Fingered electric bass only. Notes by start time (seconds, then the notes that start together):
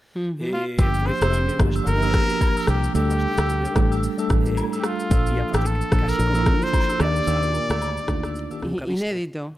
0.79 G1
1.21 F1
1.60 G1
1.87 G1
2.68 C2
2.95 D2
3.38 D2
3.76 A1
4.30 A1
5.11 A#1
5.54 A1
5.92 A#1
6.19 A#1
7.00 D#2
7.27 D#2
7.70 D2
8.08 D2
8.62 D#2
8.78 D2
9.05 D#2
9.17 D2